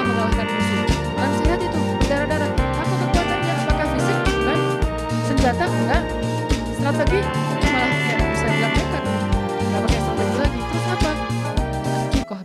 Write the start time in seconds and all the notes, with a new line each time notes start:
Already playing: G4
0.04 G2 A#2 F3 G3 A#3 C4 F4 A#4 A#5, open hi-hat, muted conga, low conga
0.13 D4
0.20 closed hi-hat
0.31 D4, kick, closed hi-hat, muted conga, low conga
0.49 closed hi-hat
0.60 G2, open hi-hat, muted conga, high conga
0.76 A#2 F3 G3 D4, closed hi-hat
0.87 D2, kick, snare, closed hi-hat, tambourine, high conga
1.04 closed hi-hat
1.16 G2 A#2 F3 G3 D4, open hi-hat, muted conga, low conga
1.31 closed hi-hat, high conga
1.45 G1, kick, closed hi-hat
1.60 G1, closed hi-hat
1.73 G2 G5, open hi-hat, high conga
1.89 closed hi-hat
2.01 G1 C5, kick, snare, closed hi-hat, tambourine, muted conga, high conga
2.15 closed hi-hat, high conga
2.28 G2, open hi-hat, muted conga, low conga
2.44 A#2 F3 G3 D4, closed hi-hat
2.56 C2 C3 D#3 A#3 C4 D4 G4 G5, kick, closed hi-hat, muted conga, low conga
2.74 closed hi-hat
2.84 C3, open hi-hat, muted conga, high conga
3.00 C3 D#3 A#3 D4, closed hi-hat
3.13 G1 C3 D#3 A#3 D4, kick, snare, closed hi-hat, tambourine, muted conga, high conga
3.29 closed hi-hat
3.41 C3, open hi-hat, muted conga, low conga
3.55 snare, closed hi-hat, high conga
3.70 C2 C3 D#3 A#3 D4 D#4, kick, closed hi-hat, muted conga
3.85 C2, closed hi-hat
3.97 C3 D#3 A#3 D4 F4, open hi-hat, high conga
4.14 closed hi-hat
4.25 C2 G4, kick, snare, closed hi-hat, tambourine, high conga
4.40 closed hi-hat, high conga
4.53 C3 D#3 A#3 D4, open hi-hat, low conga
4.70 closed hi-hat
4.81 A#1 G#3 A#3 D#4 A#4 A#5, kick, closed hi-hat, low conga
4.98 closed hi-hat
5.09 A#2, open hi-hat, muted conga, high conga
5.23 A#2 F3 G#3 D#4, closed hi-hat
5.37 F2, kick, snare, closed hi-hat, tambourine, high conga
5.53 closed hi-hat
5.64 A#2 F3 G#3 D4, open hi-hat, muted conga, low conga
5.73 D#4
5.79 closed hi-hat, high conga
5.94 A#1, kick, closed hi-hat
6.09 A#1, closed hi-hat
6.22 A#2, open hi-hat, muted conga, high conga
6.38 closed hi-hat
6.49 A#1, kick, snare, closed hi-hat, tambourine, muted conga, high conga
6.64 closed hi-hat, high conga
6.78 A#2, open hi-hat, low conga
6.92 A#2 F3 G#3 D#4, closed hi-hat
7.05 D2 C3 D3 F#3 A3 C4 D4 E4 F#4 A4 A5, kick, closed hi-hat, muted conga, low conga
7.10 C4
7.23 closed hi-hat
7.34 D3, open hi-hat, muted conga, high conga
7.49 C3 F#3 A3 D4, closed hi-hat
7.61 A1 C3 F#3 A3 D4, kick, snare, closed hi-hat, tambourine, muted conga, high conga
7.79 closed hi-hat
7.91 D3, open hi-hat, low conga
8.05 snare, closed hi-hat, high conga
8.18 D2 C3 F#3 A3 D4 E4, kick, closed hi-hat, muted conga
8.34 D2, closed hi-hat
8.47 C3 D3 F#3 A3 D4, open hi-hat, high conga
8.63 closed hi-hat
8.74 D2 C4, kick, snare, closed hi-hat, tambourine, muted conga, high conga
8.90 closed hi-hat, high conga
9.04 G2 A#2 F3 G3 A#3 D4 F4 G4 G5, open hi-hat, low conga
9.20 closed hi-hat
9.32 A#3, kick, closed hi-hat, muted conga, low conga
9.49 closed hi-hat
9.59 G2, open hi-hat, muted conga, high conga
9.75 A#2 F3 G3 D4, closed hi-hat
9.88 D2, kick, snare, closed hi-hat, tambourine, muted conga, high conga
10.04 closed hi-hat
10.16 G2 A#2 F3 G3 D4, open hi-hat, muted conga, low conga
10.31 snare, closed hi-hat, high conga
10.44 A#1 G#4 C5 D5 G#5, kick, closed hi-hat, muted conga
10.60 A#1, closed hi-hat
10.73 A#2, open hi-hat, muted conga, high conga
10.88 closed hi-hat
11.00 A#1, kick, snare, closed hi-hat, tambourine, muted conga, high conga
11.16 closed hi-hat, high conga
11.29 A#2, open hi-hat, muted conga, low conga
11.43 A#2 F3 G#3 D4, closed hi-hat
11.56 C2 C3 D#3 G3 A#3 D#4 G4 D5 G5, kick, closed hi-hat, muted conga, low conga
11.73 closed hi-hat
11.84 C3 G3 A#3 D#4, open hi-hat, high conga
12.00 closed hi-hat
12.12 G1, kick, snare, closed hi-hat, tambourine, muted conga, high conga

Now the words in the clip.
mengalahkan musuh. Bukan sehat itu, berdarah-darah. Apa kekuatannya? Apakah fisik? Bukan. Senjata? Enggak. Strategi? Ini malah kayak bisa dibilang nekat ini. Enggak pakai strategi lagi. Terus apa? Athiqah